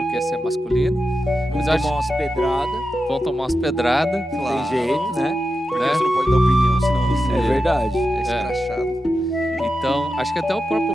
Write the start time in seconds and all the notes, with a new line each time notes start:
Already playing: E2 G#5
0.15 B4
0.44 F#4
0.70 B1 F#4
0.96 G#5
1.25 D5 F#5
1.53 D4 G#5
1.81 A5
2.10 D5 F#5
2.36 F#4 B5
2.93 B4
3.21 F#4
3.48 E2 E4
3.75 G#5
4.03 D5 F#5
4.31 D4 G#5
4.57 A5
4.86 D5 B5
5.14 E4 G#5
5.69 B4 C#6
6.00 F#4
6.25 B1 F#4 D6
6.81 D5 B5
7.10 D4
7.37 A5
7.66 D5
7.93 F#4 G#5
8.49 B4 F#5
8.77 F#4
9.05 E2 E4
9.31 E5
9.59 D5 B5
9.88 D4
10.13 A5
10.41 D5 G#5
10.71 E4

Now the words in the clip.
o que é ser masculino. Vamos tomar acho- umas pedradas. Vão tomar umas pedradas. Claro. Tem jeito, né? Porque né? você não pode dar opinião, senão você É verdade. já é escrachado. Então, acho que até o próprio